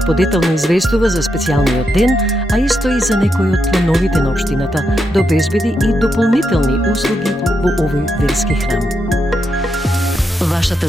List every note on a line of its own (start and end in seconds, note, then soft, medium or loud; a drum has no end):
0.00 0.14 F1 loud
0.00 0.82 A#3 medium
0.00 0.82 G#4 medium
0.00 0.82 C#5 medium
0.00 0.20 F6 medium
0.00 closed hi-hat medium
0.12 0.29 C2 loud
0.22 0.40 G#6 medium
0.27 0.42 F1 loud
0.33 closed hi-hat medium
0.43 0.82 G#6 medium
0.43 snare loud
0.43 clap loud
0.63 snare medium
0.63 closed hi-hat medium
0.84 1.38 F1 loud
0.84 2.48 G#3 medium
0.84 2.48 G4 medium
0.84 5.77 F5 loud
0.84 1.03 F6 medium
0.84 closed hi-hat medium
1.05 1.44 G6 medium
1.16 closed hi-hat medium
1.36 1.48 F2 loud
1.46 1.57 F1 loud
1.46 1.65 G#6 medium
1.46 closed hi-hat medium
1.57 1.79 F1 loud
1.67 snare loud
1.67 clap medium
1.67 closed hi-hat medium
1.78 1.87 E1 loud
1.87 2.47 F1 loud
1.87 2.06 C7 medium
1.98 closed hi-hat medium
2.08 2.27 A#6 medium
2.08 closed hi-hat medium
2.19 closed hi-hat soft
2.29 closed hi-hat medium
2.49 3.20 F1 loud
2.49 4.13 C#4 medium
2.49 4.13 G#4 medium
2.49 2.68 G#6 loud
2.49 closed hi-hat medium
2.70 2.89 F6 medium
2.70 cross-stick loud
2.81 closed hi-hat medium
2.91 3.09 G#6 medium
3.02 cross-stick medium
3.12 3.51 F6 medium
3.12 closed hi-hat medium
3.23 3.52 F2 loud
3.32 closed hi-hat medium
3.53 3.93 G#1 loud
3.53 3.72 G#6 medium
3.64 closed hi-hat medium
3.74 3.92 A#6 medium
3.74 snare loud
3.74 clap loud
3.94 4.14 F1 loud
3.94 4.13 G#6 medium
3.94 snare medium
3.94 closed hi-hat medium
4.11 4.69 F1 loud
4.11 5.75 F3 medium
4.11 5.77 G#3 medium
4.11 5.79 G#3 medium
4.11 5.79 G4 medium
4.11 4.34 F6 loud
4.11 closed hi-hat medium
4.19 5.79 G4 medium
4.36 4.75 G6 medium
4.47 closed hi-hat medium
4.68 4.87 F2 loud
4.77 4.96 G#6 medium
4.77 closed hi-hat medium
4.88 5.10 G#1 loud
4.98 snare loud
4.98 clap medium
4.98 closed hi-hat loud
5.09 5.18 F2 loud
5.18 5.78 F2 loud
5.18 5.37 C7 medium
5.29 closed hi-hat medium
5.39 5.58 A#6 medium
5.39 closed hi-hat medium
5.50 closed hi-hat soft
5.60 closed hi-hat medium
5.77 7.00 C#3 medium
5.77 7.02 A#3 medium
5.77 closed hi-hat medium
5.81 6.14 F1 loud
5.81 7.45 A#3 medium
5.81 7.45 G#4 medium
5.81 7.04 G#4 medium
5.81 7.45 C#5 medium
5.81 5.99 G#6 medium
6.01 6.20 F6 medium
6.12 6.22 G#2 loud
6.12 closed hi-hat medium
6.22 6.41 G#6 medium
6.33 cross-stick medium
6.43 6.82 F6 medium
6.43 closed hi-hat medium
6.54 6.76 F1 loud
6.63 closed hi-hat medium
6.74 6.91 C2 loud
6.84 7.03 G#6 medium
6.90 7.04 F1 loud
6.95 closed hi-hat medium
7.03 7.45 C#3 medium
7.03 7.46 A#3 soft
7.03 7.47 G#4 medium
7.03 7.44 G#6 medium
7.03 snare loud
7.03 clap loud
7.25 snare medium
7.25 closed hi-hat medium
7.42 8.66 F3 medium
7.42 8.68 G#3 medium
7.46 8.00 F1 loud
7.46 9.10 G#3 medium
7.46 9.10 G4 medium
7.46 8.70 G4 medium
7.46 10.16 F5 medium
7.46 7.65 F6 medium
7.46 closed hi-hat medium
7.67 8.06 G6 medium
7.78 closed hi-hat medium
7.98 8.10 F2 loud
8.08 8.19 F1 loud
8.08 8.27 G#6 medium
8.08 closed hi-hat medium
8.19 8.41 F1 loud
8.29 snare loud
8.29 clap medium
8.29 closed hi-hat medium
8.40 8.49 E1 loud
8.50 9.09 F1 loud
8.50 8.68 C7 medium
8.60 closed hi-hat medium
8.68 9.06 F3 medium
8.68 9.12 G#3 soft
8.68 9.13 G4 medium
8.68 8.89 A#6 medium
8.68 closed hi-hat medium
8.81 closed hi-hat soft
8.91 closed hi-hat medium
9.08 9.82 F1 loud
9.08 10.16 F3 medium
9.08 10.16 C#4 medium
9.08 9.30 G#6 loud
9.12 10.16 C#4 medium
9.12 10.16 G#4 medium
9.12 closed hi-hat medium
9.32 9.51 F6 medium
9.32 cross-stick loud
9.43 closed hi-hat medium
9.53 9.72 G#6 medium
9.64 cross-stick medium
9.74 10.13 F6 medium
9.74 closed hi-hat medium
9.85 10.14 F2 loud
9.94 closed hi-hat medium